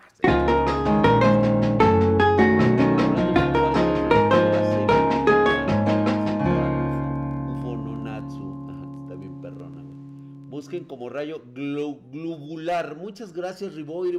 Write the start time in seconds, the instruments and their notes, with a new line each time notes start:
0.24 upright bass C#2, nylon-string guitar C#3 F3 A#3 D#4, hollow-body jazz guitar F4 F#4, kick, snare
0.48 hollow-body jazz guitar A#4, snare
0.67 hollow-body jazz guitar G#4, cross-stick, snare
0.85 nylon-string guitar D#3 G#3 C#4, kick, snare
1.04 upright bass A#1, nylon-string guitar A#2, hollow-body jazz guitar A#4, kick, snare
1.21 nylon-string guitar D#3 G#3 C#4, hollow-body jazz guitar C5, cross-stick, snare
1.43 snare
1.62 kick, snare
1.80 upright bass F#1, nylon-string guitar F#2 E3 A3 C#4, hollow-body jazz guitar A4, kick, cross-stick, snare
2.01 snare
2.20 hollow-body jazz guitar G#4, snare
2.37 nylon-string guitar D#3 A3 C#4, hollow-body jazz guitar F#4, kick, snare
2.57 upright bass B1, nylon-string guitar B2, kick, cross-stick, snare
2.77 nylon-string guitar D#3 A3 C#4, snare
2.98 cross-stick, snare
3.16 nylon-string guitar F3 A#3 D#4, kick, snare
3.36 upright bass C#2, nylon-string guitar C#3, hollow-body jazz guitar F4, kick, snare
3.55 hollow-body jazz guitar A#4, snare
3.74 nylon-string guitar F3 A#3 D#4, hollow-body jazz guitar G#4, cross-stick, snare
3.94 kick, snare
4.11 upright bass G#1, nylon-string guitar G#2, hollow-body jazz guitar A#4, kick, snare
4.31 nylon-string guitar F3 A#3 D#4, hollow-body jazz guitar C5, cross-stick, snare
4.52 snare
4.71 kick, snare
4.89 upright bass C#2, nylon-string guitar C#3 F3 A#3 D#4, hollow-body jazz guitar A#4, kick, cross-stick, snare
5.10 snare
5.27 nylon-string guitar F3 A#3 D#4, hollow-body jazz guitar G#4, snare
5.46 hollow-body jazz guitar C#5, kick, snare
5.67 upright bass G#1, nylon-string guitar G#2, kick, cross-stick, snare
5.86 nylon-string guitar F3 A#3 D#4, snare
6.06 cross-stick, snare
6.25 kick, snare
6.39 nylon-string guitar C#3
6.44 upright bass C#2, nylon-string guitar F3
6.50 nylon-string guitar A#3
6.55 nylon-string guitar D#4